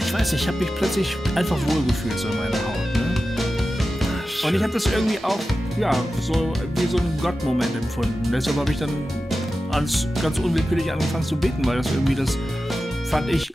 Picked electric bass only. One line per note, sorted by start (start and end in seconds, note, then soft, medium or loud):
0.00 0.16 F2 medium
0.19 0.38 C#2 medium
0.41 1.01 C#2 loud
1.04 1.22 C#2 medium
1.26 1.44 C#3 loud
1.47 1.83 C#2 medium
1.89 2.34 F#1 loud
2.42 2.69 F#1 medium
2.74 2.92 A#1 loud
2.95 3.13 G#1 loud
3.16 3.34 G#1 medium
3.38 3.56 A#1 medium
3.59 3.77 C2 loud
3.80 3.94 C#2 loud
4.01 4.15 C#2 loud
4.86 5.00 C#2 loud
5.50 5.68 A#1 loud
5.71 5.93 A#1 medium
5.92 6.10 A#2 medium
6.13 6.31 A#1 medium
6.34 6.52 C2 loud
6.55 6.91 C2 medium
6.98 7.16 C#2 loud
7.19 7.37 C#2 loud
7.40 7.63 C#2 medium
7.61 7.79 C#3 medium
7.82 8.00 C#2 medium
8.03 8.22 G#1 loud
8.25 8.43 C2 loud
8.67 9.03 F#1 loud
9.09 9.27 F#1 medium
9.31 9.49 F#2 medium
9.52 9.74 F#2 medium
9.73 9.91 F#1 loud
9.94 10.30 A#1 medium
10.37 10.55 F#1 loud
10.58 10.76 F1 loud
10.79 10.97 F1 medium
11.00 11.18 F2 loud
11.21 11.39 F2 medium
11.43 11.61 C2 medium
11.64 11.82 G#1 medium
11.85 12.03 F1 medium
12.07 12.24 G#1 medium
12.28 12.46 A#1 loud
12.49 12.76 A#1 medium
12.91 13.09 A#1 medium
13.12 13.30 C2 medium
13.33 13.43 C#2 medium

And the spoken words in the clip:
ich weiß nicht, ich habe mich plötzlich einfach wohlgefühlt so in meiner Haut, ne? Und ich habe das irgendwie auch, ja, so wie so ein Gott-Moment empfunden. Deshalb habe ich dann ganz, ganz unwillkürlich angefangen zu beten, weil das irgendwie das fand ich,